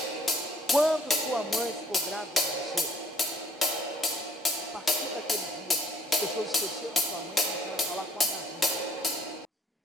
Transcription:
0.28 closed hi-hat
0.69 closed hi-hat
1.11 closed hi-hat
1.53 closed hi-hat
1.94 closed hi-hat
2.36 closed hi-hat
2.77 closed hi-hat
3.19 closed hi-hat
3.61 closed hi-hat
4.04 closed hi-hat
4.45 closed hi-hat
4.87 closed hi-hat
5.30 closed hi-hat
5.70 closed hi-hat
6.12 closed hi-hat
6.54 closed hi-hat
6.96 closed hi-hat
7.37 closed hi-hat
7.79 closed hi-hat
8.20 closed hi-hat
8.62 closed hi-hat
9.05 closed hi-hat

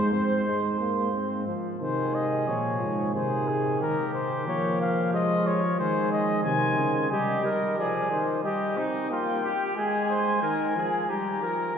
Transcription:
Already playing: G#2 G#3 C5
0.13 C4
0.46 G#3
0.80 A#3
1.13 C4
1.47 F3
1.80 C3 D#3 G#4 C5
2.15 D#5
2.47 A#2 F3 C#5
2.81 G#2
3.13 C3 D#3 G#4 C5
3.48 G#4
3.81 D#3 G4 A#4
4.14 C5
4.47 F3 A#3 C#5
4.81 F5
5.13 G#3 F4 D#5
5.47 C#5
5.79 D#3 G#3 G#4 C5
6.12 D#5
6.44 C3 D#3 C5 G#5
6.78 C#3
7.11 G3 G4 D#5
7.44 G3 A#4
7.77 F3 G#4 D5
8.11 D#3 C5
8.44 G3 G4 D#5
8.77 C4 D#4
9.11 A#3 F4 G5
9.44 G4
9.76 G#3 G#4 G#5
10.10 C5
10.42 D#3 A#4
10.76 F3 G#4
11.09 G3 G4 A#5
11.42 F3 A#4

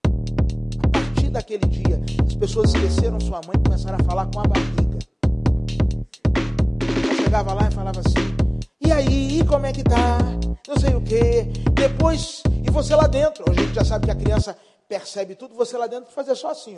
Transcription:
0.05 D#1, kick, closed hi-hat
0.27 closed hi-hat
0.38 D#1, kick
0.50 closed hi-hat
0.72 closed hi-hat
0.84 D#1, kick
0.95 cross-stick, snare, clap, closed hi-hat
1.17 D#1, kick, closed hi-hat
1.40 closed hi-hat
1.62 D#1, kick, closed hi-hat
1.85 D#1, kick, closed hi-hat
2.08 open hi-hat
2.19 D#1, kick
2.30 closed hi-hat
2.53 closed hi-hat
2.64 D#2, kick
2.75 cross-stick, snare, clap, closed hi-hat
2.98 A#1, kick, closed hi-hat
3.20 closed hi-hat
3.43 closed hi-hat
3.54 D#1, kick
3.65 D#1, kick, closed hi-hat
3.88 closed hi-hat
3.99 D#1, kick
4.10 closed hi-hat
4.33 closed hi-hat
4.45 D#1, kick
4.56 cross-stick, snare, clap, closed hi-hat
4.78 D#1, kick, closed hi-hat
5.01 closed hi-hat
5.23 D#1, kick, closed hi-hat
5.46 D#1, kick, closed hi-hat
5.69 open hi-hat
5.80 D#1, kick
5.91 closed hi-hat
6.14 closed hi-hat
6.25 D#1, kick, closed hi-hat
6.36 cross-stick, snare, clap, closed hi-hat
6.59 D#1, kick, closed hi-hat
6.81 snare, closed hi-hat
6.89 snare
6.96 snare
7.04 snare, closed hi-hat
7.11 snare
7.19 snare
7.26 D#1, kick, closed hi-hat
7.49 closed hi-hat
7.60 D#1, kick
7.71 closed hi-hat
7.94 closed hi-hat
8.05 D#1, kick
8.17 cross-stick, snare, clap, closed hi-hat
8.39 D#1, kick, closed hi-hat
8.62 closed hi-hat
8.84 D#1, kick, closed hi-hat
9.07 D#1, kick, closed hi-hat
9.29 open hi-hat
9.41 D#1, kick
9.52 closed hi-hat
9.74 closed hi-hat
9.86 D#2, kick
9.97 cross-stick, snare, clap, closed hi-hat
10.19 A#1, kick, closed hi-hat
10.42 closed hi-hat
10.65 closed hi-hat
10.76 D#1, kick
10.87 D#1, kick, closed hi-hat
11.10 closed hi-hat
11.21 D#1, kick
11.32 closed hi-hat
11.55 closed hi-hat
11.66 D#1, kick
11.78 cross-stick, snare, clap, closed hi-hat
12.00 D#1, kick, closed hi-hat
12.23 closed hi-hat
12.45 D#1, kick, closed hi-hat
12.68 D#1, kick, closed hi-hat
12.90 open hi-hat
13.02 D#1, kick
13.13 closed hi-hat
13.35 closed hi-hat
13.47 D#1, kick, closed hi-hat
13.58 cross-stick, snare, clap, closed hi-hat
13.80 D#1, kick, closed hi-hat
14.03 F#1, kick, closed hi-hat
14.26 D#1, kick, closed hi-hat
14.37 kick

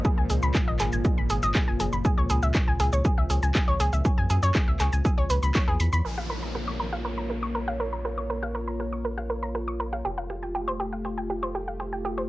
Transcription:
Already playing: A#2 F3
0.05 G#4, kick, shaker
0.18 C#2 G#5
0.30 C#2 G#4, open hi-hat, shaker
0.43 C#2 B5, shaker
0.55 G#4, kick, clap, shaker
0.68 G#1 D#5
0.80 G#1 G#4, clap, open hi-hat, shaker
0.93 G#1 G#5, shaker
1.05 G#4, kick, shaker
1.18 G#1 B5
1.30 G#1 G#4, open hi-hat, shaker
1.43 G#1 D#5, shaker
1.55 G#4, kick, clap, shaker
1.68 F#1 G#5
1.80 F#1 G#4, open hi-hat, shaker
1.93 F#1 B5, shaker
2.05 G#4, kick, shaker
2.18 C#2 C#5
2.30 C#2 G#4, open hi-hat, shaker
2.43 C#2 E5, shaker
2.55 G#4, kick, clap, shaker
2.68 C#2 G#5
2.80 C#2 G#4, open hi-hat, shaker
2.93 C#2 C#5, shaker
3.05 G#4, kick, shaker
3.18 C#2 E5
3.30 C#2 G#4, open hi-hat, shaker
3.43 C#2 G#5, shaker
3.55 G#4, kick, clap, shaker
3.68 C#2 C#5
3.80 C#2 G#4, open hi-hat, shaker
3.93 C#2 E5, shaker
4.05 G#4, kick, shaker
4.18 F#2 G#5
4.30 F#2 G#4, open hi-hat, shaker
4.43 F#2 C#5, shaker
4.55 G#4, kick, clap, shaker
4.68 C#2 E5
4.80 C#2 G#4, clap, open hi-hat, shaker
4.93 C#2 G#5, shaker
5.05 G#4, kick, shaker
5.18 C#2 C#5
5.30 C#2 B4, open hi-hat, shaker
5.43 C#2 B5, shaker
5.55 C#5, kick, clap, shaker
5.68 E2 G#4
5.80 E2 B5, open hi-hat, shaker
5.93 E2 B5, shaker
6.05 A#1 A#3 F4 A#4 C#5, crash, downlifter
6.18 F5, cross-stick
6.30 A#4
6.43 A#5
6.55 A#4, cross-stick
6.68 C#6
6.80 A#4
6.93 F5, cross-stick
7.05 A#4
7.18 A#5
7.30 A#4, cross-stick
7.43 C#6
7.55 A#4
7.68 F5, cross-stick
7.80 A#4
7.93 A#5
8.05 A#4, cross-stick
8.18 C#6
8.30 A#4
8.43 F5, cross-stick
8.55 A#4
8.68 A#5
8.80 A#4, cross-stick
8.93 C#6
9.05 A#4
9.18 F5, cross-stick
9.30 A#4
9.43 A#5
9.55 A#4, cross-stick
9.68 C#6
9.80 A#4
9.93 F5, cross-stick
10.05 F1 A3 G4
10.18 F5
10.30 G4, cross-stick
10.43 G5
10.55 G4
10.68 C5, cross-stick
10.80 G4
10.93 F5
11.05 G4, cross-stick
11.18 G5
11.30 G4
11.43 C5, cross-stick
11.55 G4
11.68 F5
11.80 G4, cross-stick
11.93 G5
12.05 G4
12.18 C5, cross-stick

